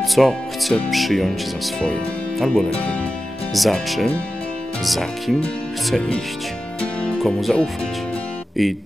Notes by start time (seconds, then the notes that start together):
0.02 G3 C4 E4 G4
0.18 C4 E4 G4
0.51 C4 E4 G4
0.69 C3 E3 G3 C4 E4
1.03 G3 C4 E4
1.38 E3 G3 C4 E4
1.72 C3 E3 G3 C4 E4
2.04 E3 G3 C4 E4
2.38 G3 C4 E4
2.72 C3 E3 G3 C4 E4
3.06 G3 C4 E4
3.39 E3 G3 C4 E4
3.73 C3 E3 G3 C4 E4
4.08 E3 G3 C4 E4
4.41 G3 C4 E4
4.73 A#2 D3 A#3 D4 F4
5.07 A#3 D4 F4
5.42 D3 A#3 D4 F4
5.77 A#2 D3 A#3 D4 F4
6.11 D3 A#3 D4 F4
6.44 A#3 D4 F4
6.79 A2 F3 A3 C4 F4
7.12 A3 C4 F4
7.45 F3 A3 C4 F4
7.79 A2 F3 A3 C4 F4
8.13 F3 A3 C4 F4